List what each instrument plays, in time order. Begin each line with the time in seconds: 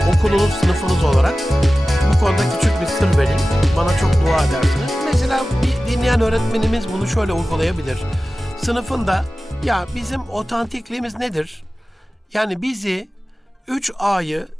Already playing: string section A3 F#5 E6, soft synth lead G#5
0.00 fingered electric bass F#1, grand piano A3 C#4 E4 G#5, closed hi-hat, tambourine
0.13 muted clean electric guitar stroke, kick, closed hi-hat, tambourine
0.25 clean electric guitar E4 F#4 A4 C#5, closed hi-hat, tambourine
0.37 fingered electric bass F#1, grand piano A3 C#4 E4 G#5, open hi-hat, tambourine
0.51 soft synth lead F#5, closed hi-hat, tambourine
0.62 clean electric guitar E4 F#4 A4 C#5, kick, snare, closed hi-hat, tambourine
0.75 grand piano A3 C#4 E4 G#5, snare, closed hi-hat, tambourine
0.87 fingered electric bass E1, soft synth lead B4, muted clean electric guitar stroke, open hi-hat, tambourine
1.01 fingered electric bass C#2, closed hi-hat, tambourine
1.12 fingered electric bass C#2, grand piano B3 C#4 E4 G#4, string section B4 E5 C#6, muted clean electric guitar stroke, kick, closed hi-hat, tambourine
1.25 clean electric guitar E4 G#4 B4 E5, closed hi-hat, tambourine
1.38 open hi-hat, tambourine
1.50 fingered electric bass C#2, grand piano B3 C#4 E4 G#4, soft synth lead C#5, closed hi-hat, tambourine
1.63 kick, snare, closed hi-hat, tambourine
1.76 closed hi-hat, tambourine
1.87 fingered electric bass C#2, clean electric guitar E4 G#4 B4 C#5, soft synth lead F#5, open hi-hat, tambourine
2.00 fingered electric bass C#2, grand piano B3 C#4 E4 G#4, closed hi-hat, tambourine
2.12 muted clean electric guitar stroke, kick, closed hi-hat, tambourine
2.25 fingered electric bass F#2, clean electric guitar E4 G#4 B4 C#5, closed hi-hat, tambourine
2.37 fingered electric bass B2, grand piano B3 C#4 E4 G#4, open hi-hat, tambourine
2.50 soft synth lead E5, closed hi-hat, tambourine
2.63 clean electric guitar E4 G#4 B4 E5, kick, snare, closed hi-hat, tambourine
2.75 grand piano A3 C#4 E4 G#4, closed hi-hat, tambourine
2.87 string section A3 F#5 E6, clean electric guitar E4 F#4 A4 C#5, soft synth lead C#5, muted fingered electric bass stroke, open hi-hat, tambourine
3.00 fingered electric bass F#2, closed hi-hat, tambourine
3.12 grand piano A3 C#4 E4 G#5, soft synth lead C#5, kick, closed hi-hat, tambourine
3.25 fingered electric bass F#1, clean electric guitar E4 F#4 A4 E5, closed hi-hat, tambourine
3.38 open hi-hat, tambourine
3.50 fingered electric bass F#1, grand piano A3 C#4 E4 G#4, soft synth lead B4, snare, closed hi-hat, tambourine
3.63 soft synth lead C#5, kick, snare, closed hi-hat, tambourine
3.76 closed hi-hat, tambourine
3.88 fingered electric bass F#1, clean electric guitar E4 F#4 A4 C#5, open hi-hat, tambourine
4.00 fingered electric bass F#1, grand piano B3 C#4 F#4 G#4, closed hi-hat, tambourine
4.12 fingered electric bass C#2, soft synth lead F#4, string section B4 C#6, muted clean electric guitar stroke, kick, closed hi-hat, tambourine
4.25 clean electric guitar F#4 G#4 B4 E5, closed hi-hat, tambourine
4.38 fingered electric bass C#2, open hi-hat, tambourine
4.50 grand piano B3 C#4 F#4 B4, closed hi-hat, tambourine
4.62 clean electric guitar F#4 G#4 B4 E5, kick, snare, closed hi-hat, tambourine
4.76 fingered electric bass C#3, snare, closed hi-hat, tambourine
4.87 grand piano B3 C#4 F#4 G#4, muted clean electric guitar stroke, open hi-hat, tambourine
5.01 closed hi-hat, tambourine
5.12 fingered electric bass B1, grand piano A3 C#4 D4 F#4, string section B4 A5 D6, soft synth lead B4, kick, closed hi-hat, crash
5.26 closed hi-hat
5.38 open hi-hat
5.50 fingered electric bass B1, grand piano A3 C#4 D4 F#4, closed hi-hat
5.63 soft synth lead C#5, kick, snare, closed hi-hat
5.76 closed hi-hat
5.88 fingered electric bass B1, soft synth lead B4, open hi-hat
6.00 fingered electric bass B1, grand piano A3 C#4 D4 F#4, closed hi-hat
6.13 soft synth lead A4, kick, closed hi-hat
6.26 fingered electric bass E2, closed hi-hat
6.37 fingered electric bass A2, grand piano A3 C#4 D4 F#4, soft synth lead A4, open hi-hat
6.51 closed hi-hat
6.63 kick, snare, closed hi-hat
6.75 grand piano A3 C#4 D4 F#4, closed hi-hat
6.88 soft synth lead F#4, muted fingered electric bass stroke, open hi-hat
7.01 fingered electric bass B2, closed hi-hat
7.12 grand piano A3 C#4 E4 G#4, string section A3 F#5 E6, soft synth lead F#4, muted fingered electric bass stroke, kick, closed hi-hat
7.26 fingered electric bass F#1, closed hi-hat
7.38 soft synth lead A4, open hi-hat
7.50 fingered electric bass F#1, grand piano A3 C#4 E4 G#4, snare, closed hi-hat
7.63 kick, snare, closed hi-hat
7.76 closed hi-hat
7.88 fingered electric bass F#1, open hi-hat
8.00 fingered electric bass F#1, grand piano A3 C#4 E4 G#4, closed hi-hat
8.13 fingered electric bass F#1, kick, closed hi-hat
8.26 closed hi-hat
8.37 fingered electric bass F#1, grand piano A3 C#4 E4 G#4, open hi-hat
8.51 closed hi-hat
8.63 kick, snare, closed hi-hat
8.75 grand piano A3 C#4 E4 G#4, snare, closed hi-hat
8.88 fingered electric bass E1, open hi-hat
9.01 fingered electric bass C#2, closed hi-hat
9.12 fingered electric bass C#2, grand piano B3 C#4 E4 G#4, string section B4 E5 C#6, kick, closed hi-hat
9.26 closed hi-hat
9.38 open hi-hat
9.50 fingered electric bass C#2, grand piano B3 C#4 E4 G#4, closed hi-hat
9.63 kick, snare, closed hi-hat
9.76 closed hi-hat
9.88 fingered electric bass C#2, open hi-hat
10.00 fingered electric bass C#2, grand piano B3 C#4 E4 G#4, closed hi-hat
10.13 kick, closed hi-hat
10.26 fingered electric bass F#2, closed hi-hat
10.37 fingered electric bass B2, grand piano B3 C#4 E4 G#4, open hi-hat
10.51 closed hi-hat
10.63 kick, snare, closed hi-hat
10.75 grand piano A3 C#4 E4 G#4, closed hi-hat
10.88 string section A3 F#5 E6, muted fingered electric bass stroke, open hi-hat
11.01 fingered electric bass F#2, closed hi-hat
11.13 grand piano A3 C#4 E4 G#4, kick, closed hi-hat
11.26 fingered electric bass F#1, closed hi-hat
11.38 open hi-hat
11.50 fingered electric bass F#1, grand piano A3 C#4 E4 G#4, snare, closed hi-hat
11.63 kick, snare, closed hi-hat
11.76 closed hi-hat
11.88 fingered electric bass F#1, open hi-hat
12.00 fingered electric bass F#1, grand piano A3 C#4 E4 G#4, closed hi-hat
12.13 kick, closed hi-hat
12.26 closed hi-hat
12.38 open hi-hat
12.50 grand piano A3 C#4 E4 A4, closed hi-hat
12.63 kick, snare, closed hi-hat
12.76 snare, closed hi-hat
12.88 fingered electric bass C#2, grand piano A3 C#4 E4 G#4, open hi-hat
13.01 closed hi-hat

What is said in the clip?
okulunuz, sınıfınız olarak bu konuda küçük bir sır vereyim. Bana çok dua edersiniz. Mesela bir dinleyen öğretmenimiz bunu şöyle uygulayabilir. Sınıfında ya bizim otantikliğimiz nedir? Yani bizi 3A'yı